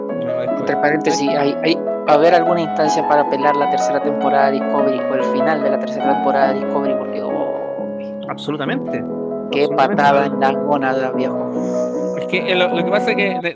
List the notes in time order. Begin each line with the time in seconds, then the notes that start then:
0.09 E2 C#5
0.28 D#5
0.47 G#3 C#4 E4 E5
0.68 F#5
0.90 G#3 C#4 E4
1.07 G#5
1.27 E2 E5
1.46 C#5
1.68 G#3 B3 E4 B4
1.87 E5
2.07 G#3 B3 E4 D#5
2.27 F#5
2.46 G#2 E5
2.64 F#5
2.85 G#3 B3 E4 G#5
3.03 A5
3.26 G#3 B3 E4
3.41 B5
3.61 F#2 F#5
3.80 D#5
4.01 A3 C#4 A4 C#5
4.21 F#5
4.40 A3 C#4 A4 E5
4.61 C#5
4.78 B2 D#5
4.98 C#5
5.20 A3 B3 F#4 B4
5.40 E5
5.61 A3 B3 F#4 D#5
6.00 F#2 A3 C#4 D#4 F#5
6.08 G#5
6.13 F#5
6.41 G#2 G#3 C#4 E4 E5
6.62 C#5
6.85 G#2 G#3 C4 F#4 D#5
7.29 C#3 C#4 E4 C#5
7.78 G#2
8.23 C#2
8.66 E1 E2 B4
8.87 E5
9.10 G#3 B3 B4
9.30 E5
9.51 G#3 B3 B4
9.72 E5
9.92 G#1 G#2 B4
10.11 E5
10.32 G#3 B3 B4
10.54 E5
10.73 G#3 B3 B4
10.92 E5
11.13 B1 B2 B4
11.33 D#5
11.54 F#3 B3 D#4 B4
11.74 D#5
11.93 F#3 B3 D#4 B4
12.14 D#5
12.32 D#1 D#2 B4
12.51 F#5
12.71 F#3 B3 B4
12.91 F#5
13.10 F#3 B3 B4
13.29 F#5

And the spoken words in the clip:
Entre paréntesis, ¿hay, hay, ¿va a haber alguna instancia para apelar la tercera temporada de Discovery o el final de la tercera temporada de Discovery? Porque, oh, Absolutamente. qué absolutamente. patada en la gónada, viejo. Es que eh, lo, lo que pasa es que